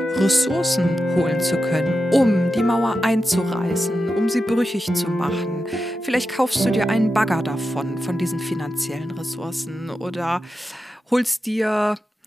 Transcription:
0, 0, Header, 1, 3, 480
1, 0, Start_track
1, 0, Key_signature, 0, "major"
1, 0, Tempo, 1354402
1, 180, Time_signature, 4, 2, 24, 8
1, 663, Tempo, 1449275
1, 1143, Tempo, 1542416
1, 1623, Tempo, 1675978
1, 2103, Tempo, 1604278
1, 3063, Tempo, 1570681
1, 3727, End_track
2, 0, Start_track
2, 0, Title_t, "Clarinet"
2, 0, Program_c, 0, 71
2, 0, Note_on_c, 0, 71, 54
2, 173, Note_off_c, 0, 71, 0
2, 175, Note_on_c, 0, 72, 69
2, 899, Note_on_c, 0, 69, 53
2, 904, Note_off_c, 0, 72, 0
2, 1057, Note_off_c, 0, 69, 0
2, 1138, Note_on_c, 0, 67, 63
2, 1608, Note_off_c, 0, 67, 0
2, 1625, Note_on_c, 0, 65, 48
2, 1860, Note_off_c, 0, 65, 0
2, 2104, Note_on_c, 0, 64, 39
2, 3274, Note_off_c, 0, 64, 0
2, 3727, End_track
3, 0, Start_track
3, 0, Title_t, "Nylon-string guitar"
3, 0, Program_c, 1, 24
3, 0, Note_on_c, 1, 64, 37
3, 56, Note_on_c, 1, 60, 36
3, 129, Note_off_c, 1, 64, 0
3, 176, Note_on_c, 1, 48, 44
3, 177, Note_off_c, 1, 60, 0
3, 294, Note_on_c, 1, 53, 36
3, 417, Note_on_c, 1, 65, 38
3, 489, Note_off_c, 1, 53, 0
3, 538, Note_on_c, 1, 57, 36
3, 613, Note_off_c, 1, 65, 0
3, 659, Note_on_c, 1, 53, 38
3, 732, Note_off_c, 1, 57, 0
3, 778, Note_on_c, 1, 57, 37
3, 850, Note_off_c, 1, 53, 0
3, 894, Note_on_c, 1, 65, 40
3, 971, Note_off_c, 1, 57, 0
3, 1020, Note_on_c, 1, 57, 38
3, 1091, Note_off_c, 1, 65, 0
3, 1128, Note_off_c, 1, 48, 0
3, 1142, Note_on_c, 1, 53, 39
3, 1212, Note_off_c, 1, 57, 0
3, 1263, Note_on_c, 1, 57, 36
3, 1330, Note_off_c, 1, 53, 0
3, 1381, Note_on_c, 1, 65, 35
3, 1452, Note_off_c, 1, 57, 0
3, 1501, Note_on_c, 1, 57, 35
3, 1574, Note_off_c, 1, 65, 0
3, 1626, Note_on_c, 1, 53, 36
3, 1694, Note_off_c, 1, 57, 0
3, 1742, Note_on_c, 1, 57, 35
3, 1816, Note_off_c, 1, 53, 0
3, 1870, Note_on_c, 1, 65, 34
3, 1939, Note_off_c, 1, 57, 0
3, 1991, Note_on_c, 1, 57, 29
3, 2060, Note_off_c, 1, 65, 0
3, 2105, Note_off_c, 1, 57, 0
3, 2107, Note_on_c, 1, 48, 32
3, 2119, Note_on_c, 1, 55, 28
3, 2135, Note_on_c, 1, 64, 26
3, 2150, Note_on_c, 1, 67, 27
3, 2162, Note_off_c, 1, 64, 0
3, 2163, Note_on_c, 1, 72, 28
3, 2178, Note_off_c, 1, 72, 0
3, 2180, Note_on_c, 1, 76, 28
3, 3278, Note_off_c, 1, 48, 0
3, 3290, Note_off_c, 1, 55, 0
3, 3321, Note_off_c, 1, 67, 0
3, 3352, Note_off_c, 1, 76, 0
3, 3727, End_track
0, 0, End_of_file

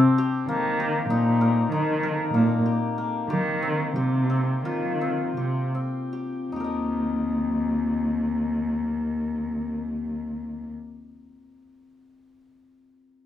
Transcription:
0, 0, Header, 1, 4, 480
1, 0, Start_track
1, 0, Key_signature, -3, "major"
1, 0, Tempo, 619195
1, 378, Time_signature, 9, 3, 24, 8
1, 2303, Tempo, 665188
1, 3263, Tempo, 704225
1, 3743, Tempo, 758534
1, 4703, Tempo, 802139
1, 8734, End_track
2, 0, Start_track
2, 0, Title_t, "Hammered dulcimer"
2, 0, Program_c, 0, 15
2, 0, Note_on_c, 0, 60, 67
2, 0, Note_on_c, 0, 67, 80
2, 0, Note_on_c, 0, 69, 90
2, 138, Note_off_c, 0, 67, 0
2, 141, Note_on_c, 0, 67, 75
2, 376, Note_on_c, 0, 58, 67
2, 423, Note_off_c, 0, 69, 0
2, 616, Note_off_c, 0, 67, 0
2, 619, Note_on_c, 0, 67, 65
2, 855, Note_on_c, 0, 63, 68
2, 1094, Note_on_c, 0, 70, 57
2, 1330, Note_off_c, 0, 63, 0
2, 1333, Note_on_c, 0, 63, 64
2, 1573, Note_off_c, 0, 70, 0
2, 1576, Note_on_c, 0, 70, 57
2, 1812, Note_off_c, 0, 58, 0
2, 1815, Note_on_c, 0, 58, 58
2, 2056, Note_off_c, 0, 67, 0
2, 2059, Note_on_c, 0, 67, 52
2, 2306, Note_off_c, 0, 58, 0
2, 2309, Note_on_c, 0, 58, 56
2, 2537, Note_off_c, 0, 67, 0
2, 2540, Note_on_c, 0, 67, 66
2, 2772, Note_off_c, 0, 60, 0
2, 2775, Note_on_c, 0, 60, 57
2, 3012, Note_off_c, 0, 67, 0
2, 3015, Note_on_c, 0, 67, 60
2, 3258, Note_off_c, 0, 60, 0
2, 3260, Note_on_c, 0, 60, 53
2, 3502, Note_on_c, 0, 65, 60
2, 3645, Note_off_c, 0, 70, 0
2, 3745, Note_off_c, 0, 60, 0
2, 3748, Note_on_c, 0, 60, 53
2, 3945, Note_off_c, 0, 63, 0
2, 3972, Note_off_c, 0, 67, 0
2, 3974, Note_on_c, 0, 67, 52
2, 4209, Note_off_c, 0, 60, 0
2, 4212, Note_on_c, 0, 60, 44
2, 4450, Note_off_c, 0, 67, 0
2, 4453, Note_on_c, 0, 67, 48
2, 4703, Note_on_c, 0, 63, 46
2, 4724, Note_off_c, 0, 67, 0
2, 4727, Note_on_c, 0, 67, 42
2, 4750, Note_on_c, 0, 70, 44
2, 4775, Note_on_c, 0, 75, 43
2, 5148, Note_off_c, 0, 58, 0
2, 5596, Note_off_c, 0, 65, 0
2, 6632, Note_off_c, 0, 60, 0
2, 7211, Note_off_c, 0, 63, 0
2, 7235, Note_off_c, 0, 67, 0
2, 7258, Note_off_c, 0, 70, 0
2, 7283, Note_off_c, 0, 75, 0
2, 8734, End_track
3, 0, Start_track
3, 0, Title_t, "French horn"
3, 0, Program_c, 1, 60
3, 0, Note_on_c, 1, 60, 104
3, 111, Note_off_c, 1, 60, 0
3, 8734, End_track
4, 0, Start_track
4, 0, Title_t, "Cello"
4, 0, Program_c, 2, 42
4, 378, Note_on_c, 2, 51, 83
4, 820, Note_off_c, 2, 51, 0
4, 850, Note_on_c, 2, 46, 80
4, 1295, Note_off_c, 2, 46, 0
4, 1330, Note_on_c, 2, 51, 81
4, 1780, Note_off_c, 2, 51, 0
4, 1814, Note_on_c, 2, 46, 72
4, 2033, Note_off_c, 2, 46, 0
4, 2540, Note_on_c, 2, 51, 79
4, 2989, Note_off_c, 2, 51, 0
4, 3022, Note_on_c, 2, 48, 72
4, 3475, Note_off_c, 2, 48, 0
4, 3504, Note_on_c, 2, 51, 67
4, 3950, Note_off_c, 2, 51, 0
4, 3976, Note_on_c, 2, 48, 65
4, 4189, Note_off_c, 2, 48, 0
4, 4703, Note_on_c, 2, 39, 56
4, 7211, Note_off_c, 2, 39, 0
4, 8734, End_track
0, 0, End_of_file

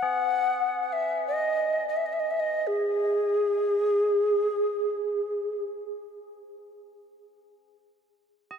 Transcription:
0, 0, Header, 1, 3, 480
1, 0, Start_track
1, 0, Tempo, 500000
1, 8243, End_track
2, 0, Start_track
2, 0, Title_t, "Native American-style wooden flute"
2, 0, Program_c, 0, 77
2, 0, Note_on_c, 0, 78, 96
2, 799, Note_off_c, 0, 78, 0
2, 799, Note_on_c, 0, 78, 58
2, 890, Note_on_c, 0, 76, 83
2, 904, Note_off_c, 0, 78, 0
2, 1220, Note_off_c, 0, 76, 0
2, 1226, Note_on_c, 0, 75, 79
2, 1784, Note_off_c, 0, 75, 0
2, 1810, Note_on_c, 0, 75, 66
2, 1887, Note_on_c, 0, 76, 65
2, 1902, Note_off_c, 0, 75, 0
2, 1978, Note_on_c, 0, 75, 67
2, 1992, Note_off_c, 0, 76, 0
2, 2043, Note_on_c, 0, 76, 69
2, 2057, Note_off_c, 0, 75, 0
2, 2110, Note_on_c, 0, 75, 68
2, 2125, Note_off_c, 0, 76, 0
2, 2216, Note_on_c, 0, 76, 65
2, 2231, Note_off_c, 0, 75, 0
2, 2303, Note_on_c, 0, 75, 72
2, 2317, Note_off_c, 0, 76, 0
2, 2564, Note_on_c, 0, 68, 83
2, 2578, Note_off_c, 0, 75, 0
2, 5421, Note_off_c, 0, 68, 0
2, 8243, End_track
3, 0, Start_track
3, 0, Title_t, "Tubular bells"
3, 0, Program_c, 1, 14
3, 0, Note_on_c, 1, 73, 36
3, 24, Note_on_c, 1, 68, 49
3, 191, Note_off_c, 1, 73, 0
3, 7402, Note_off_c, 1, 68, 0
3, 8168, Note_on_c, 1, 75, 42
3, 8243, Note_off_c, 1, 75, 0
3, 8243, End_track
0, 0, End_of_file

